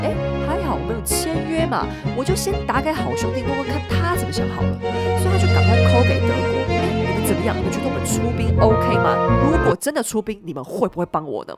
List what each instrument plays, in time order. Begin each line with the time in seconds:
Already playing: double bass section G#1, cello section G#2, viola section D#4, violin section G#4 C5
0.03 flute section D#5
0.13 double bass section C#2, cello section C#3, viola section F4, violin section G#4 C#5, flute section C#5
0.63 cello section C#3
0.87 cello section D#3
1.10 double bass section C#2, cello section C#3, viola section C#4 G#4, violin section F4 C#5
1.23 violin section F#4
1.34 double bass section C#2, cello section C#3, viola section C#4 G#4, violin section C#5
1.46 violin section G#4
1.56 double bass section C2, cello section C3, viola section G#3 G#4, violin section F4 F#5
1.81 double bass section C2, cello section C3, viola section G#3 G#4, violin section D#4 F#5
2.04 double bass section C#2, cello section C#3, viola section G#3 G#4, violin section C#4 F5
2.27 double bass section C#2, cello section C#3, viola section G#3 G#4, violin section F5
2.51 double bass section C#2, cello section C#3, viola section G#3 G#4, violin section F5
2.74 double bass section C#2, cello section C#3, viola section G#3 G#4, violin section F5
2.97 double bass section F#1, cello section F#2, viola section A#3 F#4, violin section F#4 C#5
3.09 violin section A#4
3.20 double bass section F#1, cello section F#2, viola section A#3 F#4, violin section C#5
3.32 violin section C5
3.43 double bass section F1, cello section F2, viola section B3 G#4, violin section A#4 C#5
3.66 double bass section F1, cello section F2, viola section B3 G#4, violin section G#4 C#5
3.89 double bass section F#1, cello section F#2, viola section A#3 A#4, violin section F#4 C#5
4.13 double bass section F#1, cello section F#2, viola section A#3 A#4, violin section C#5
4.36 double bass section F#1, cello section F#2, viola section A#3 A#4, violin section C#5
4.60 double bass section F#1, cello section F#2, viola section A#3 A#4, violin section C#5
4.81 double bass section F#1, cello section F#2, viola section F#3 A#4, violin section A#4 F#5
4.94 viola section A#3 F#4, violin section D#5
5.05 viola section F#3 A#4, violin section F#5
5.16 viola section A#3 F#4, violin section D#5
5.27 viola section F#3 A#4, violin section F5 F#5
5.40 viola section A#3 F#4, violin section D#5
5.50 viola section F#3 A#4, violin section F#5
5.62 viola section A#3 F#4, violin section D#5
5.73 viola section A#3 A#4, violin section C5 D#5
5.85 viola section C4 C5, violin section D#5
5.97 viola section A#3 A#4, violin section C5
6.10 viola section C4 C5, violin section D#5
6.21 viola section A#3 A#4, violin section A#4 C5
6.32 viola section C4 C5, violin section D#5
6.43 viola section A#3 A#4, violin section C5
6.55 viola section C4 C5, violin section D#5
6.67 double bass section F1, timpani F2, cello section F2, viola section A3 F4, violin section F4 F5
6.77 viola section C4 D#4, violin section D#5
6.81 violin section A4
6.89 viola section A3 F4, violin section F5
7.02 viola section C4 D#4, violin section A#4 D#5
7.13 viola section A3 F4, violin section A4 F5
7.26 viola section C4 D#4, violin section F4 D#5
7.38 viola section A3 F4, violin section F5
7.49 viola section C4 D#4, violin section F#4 D#5
7.61 timpani F2, viola section C#4 F4, violin section F4 A#4
7.74 viola section A#3 C#4, violin section C#5
7.85 viola section C#4 F4, violin section A#4
7.96 viola section A#3 C#4, violin section C#5
8.08 timpani F2, cello section A2, viola section C4 F4, violin section A4
8.17 timpani F2, violin section C5
8.22 timpani F2, viola section A3 A4
8.31 timpani F2, cello section F2, viola section C4 F4, violin section A4
8.40 timpani F2
8.45 timpani F2, viola section A3 A4, violin section C5
8.57 double bass section A#1, cello section A#2, bassoon F3, french horn section F3 F4, viola section A#3, violin section F4 A#4, clarinet A#4, oboe C#5, flute section A#5
8.70 cello section A#2, viola section F3, oboe D#5
8.93 cello section A#2, viola section A#3, oboe F5
9.05 oboe D#5
9.27 double bass section A#1, cello section A#2, viola section A#3, oboe C#5
9.40 cello section A#2, viola section F3
9.51 double bass section C2, cello section C3, bassoon F3, french horn section A3, viola section D#4, violin section A4, clarinet A4, oboe C5, flute section D#6
9.64 cello section C3, viola section C4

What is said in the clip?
还好我们有签约嘛，我就先打给好兄弟问问看他怎么想好了。所以他就赶快扣给德国，哎，你们怎么样？你们觉得我们出兵 OK 吗？如果真的出兵，你们会不会帮我呢？